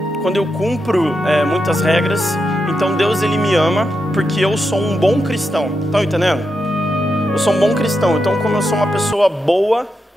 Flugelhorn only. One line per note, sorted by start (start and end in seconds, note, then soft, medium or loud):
0.81 1.76 F#4 medium
1.74 2.22 A#4 medium
2.20 2.69 G#4 medium
2.67 4.50 F#4 medium
6.36 7.30 D#5 medium
7.28 7.75 C#5 medium
7.74 8.67 B4 medium
8.66 9.13 G#4 medium